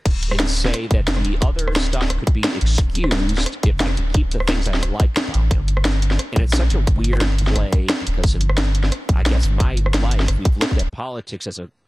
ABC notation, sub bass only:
X:1
M:4/4
L:1/8
Q:1/4=176
K:Dm
V:1 name="Sub bass" clef=bass
D,,,4 z F,,,2 D,,, | D,,,4 D,,, z2 A,,, | D,,,4 z F,,,2 D,,, | D,,,4 D,,, z2 A,,, |
G,,,4 z B,,,2 G,,, | G,,,4 G,,, z2 D,,, | G,,,4 z B,,,2 G,,, | G,,,4 G,,, z2 D,,, |]